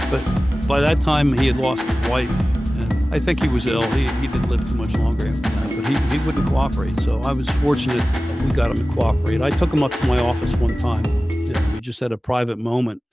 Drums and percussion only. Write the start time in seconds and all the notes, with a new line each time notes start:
0.01 clap
0.12 shaker
0.26 high conga, low conga, shaker
0.37 kick, shaker
0.63 high conga, shaker
0.77 low conga, shaker
0.87 kick, high conga, shaker
1.13 high conga, shaker
1.29 shaker
1.38 kick, clap, shaker
1.64 shaker
1.79 clap, shaker
1.89 kick, clap, high conga, shaker
2.04 clap
2.15 shaker
2.29 high conga, low conga, shaker
2.40 kick, shaker
2.66 high conga, shaker
2.81 low conga, shaker
2.91 kick, shaker
3.17 shaker
3.32 shaker
3.41 kick, clap, high conga, shaker
3.67 high conga, low conga, shaker
3.82 clap, shaker
3.92 kick, clap, shaker
4.08 clap
4.18 shaker
4.33 high conga, low conga, shaker
4.44 kick, shaker
4.69 high conga, shaker
4.84 low conga, shaker
4.94 kick, high conga, shaker
5.19 high conga, shaker
5.35 shaker
5.45 kick, clap, shaker
5.71 shaker
5.86 clap, shaker
5.95 kick, clap, high conga, shaker
6.11 clap
6.21 shaker
6.36 high conga, low conga, shaker
6.47 kick, shaker
6.73 high conga, shaker
6.87 low conga, shaker
6.98 kick, shaker
7.24 shaker
7.39 shaker
7.49 kick, clap, high conga, shaker
7.74 high conga, low conga, shaker
7.90 clap, shaker
7.99 kick, clap, shaker
8.15 clap
8.25 shaker
8.40 high conga, low conga, shaker
8.50 kick, shaker
8.76 high conga, shaker
8.91 low conga, shaker
9.01 kick, high conga, shaker
9.26 high conga, shaker
9.42 shaker
9.52 kick, clap, shaker
9.78 shaker
9.93 clap, shaker
10.03 kick, clap, high conga, shaker
10.18 clap
10.29 shaker
10.43 high conga, low conga, shaker
10.54 kick, shaker
10.79 high conga, shaker
10.95 low conga, shaker
11.05 kick, shaker
11.30 shaker
11.46 shaker
11.55 kick, clap, high conga, shaker